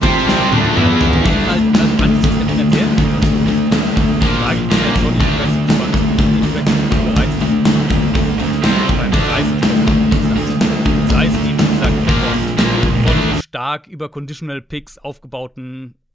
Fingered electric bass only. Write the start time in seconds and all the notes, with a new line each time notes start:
0.03 C3
0.27 C2
0.52 D2
0.76 E2
1.26 D2
1.50 D2
1.74 D2
1.99 D2
2.24 D2
2.47 D2
2.72 D2
2.98 D2
3.23 D2
3.47 D2
3.71 D2
3.97 D2
4.22 A#1
4.45 A#1
4.70 A#1
4.96 A#1
5.21 D2
5.44 D2
5.69 D2
5.94 D2
6.19 D2
6.43 D2
6.67 D2
6.92 D2
7.17 D2
7.41 D2
7.65 D2
7.90 D2
8.15 D2
8.40 D2
8.64 C2
8.90 C2
9.14 D2
9.39 D2
9.63 D2
9.88 D2
10.12 D2
10.37 D2
10.61 D2
10.86 D2
11.10 D2
11.34 D2
11.59 D2
11.84 D2
12.09 A#1
12.34 A#1
12.58 A#1
12.83 C#2
13.08 D2
13.32 D2